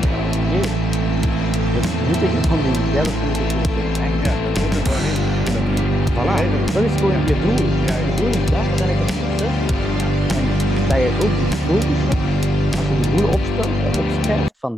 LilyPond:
<<
  \new Staff \with { instrumentName = "String machine" } { \time 4/4 \key g \mixolydian \tempo 4 = 99 <a' e'' g'' c'''>1~ | <a' e'' g'' c'''>1 | <g' d'' f'' c'''>1~ | <g' d'' f'' c'''>1~ |
<g' d'' f'' c'''>1~ | <g' d'' f'' c'''>1 | }
  \new Staff \with { instrumentName = "Overdriven electric guitar" } { \time 4/4 \key g \mixolydian <a, e c' e' a'>4 <e c' e' a'>8 <c' e' a'>8 <e c' e' a'>4 <e c' e' a'>8 <c' e' a'>8 | <a, e c' e' a'>4 <e c' e' a'>8 <c' e' a'>8 <e c' e' a'>4 <e c' e' a'>8 <c' e' a'>8 | <g, d f g b g'>4 <f g b g'>8 <f g b g'>8 <f g b g'>4 <f g b g'>8 <f g b g'>8 | <g, d f g b g'>4 <f g b g'>8 <f g b g'>8 <f g b g'>4 <f g b g'>8 <f g b g'>8 |
<g, d f g b g'>4 <f g b g'>8 <f g b g'>8 <f g b g'>4 <f g b g'>8 <f g b g'>8 | <g, d f g b g'>4 <f g b g'>8 <f g b g'>8 <f g b g'>4 <f g b g'>8 <f g b g'>8 | }
  \new Staff \with { instrumentName = "Overdriven electric guitar" } { \clef bass \time 4/4 \key g \mixolydian <a, e a c' e'>1~ | <a, e a c' e'>1 | <g, d f b d'>1~ | <g, d f b d'>1 |
<g, d f b d'>1~ | <g, d f b d'>1 | }
  \new Staff \with { instrumentName = "Fingered electric bass" } { \clef bass \time 4/4 \key g \mixolydian a,,4 a,,2 e,4 | a,,4 a,,2 a,,8 g,,8 | g,,4 g,,2 d,4 | g,,4 g,,2 d,4 |
g,,4 g,,2 d,4 | g,,4 g,,2 d,4 | }
  \new DrumStaff \with { instrumentName = "Drums" } \drummode { \time 4/4 <hh bd>8 hh8 <hh sn>8 hh8 <hh bd>8 hh8 <hh sn>8 hh8 | <hh bd>8 hh8 <hh sn>8 hh16 hh16 <hh bd>8 hh8 <hh bd sn>8 <hh sn>16 sn16 | <cymc bd>8 hh8 <hh sn>8 hh8 <hh bd>8 hh8 <hh sn>8 hh8 | <hh bd>8 hh8 <hh sn>8 hh16 <hh sn>16 <hh bd>8 hh8 <hh sn>8 hh8 |
<hh bd>8 hh8 <hh sn>8 hh16 sn16 <hh bd>8 hh8 <hh sn>8 hh8 | <hh bd>8 hh8 <hh sn>8 hh16 hh16 <hh bd>8 hh8 hh8 hh8 | }
>>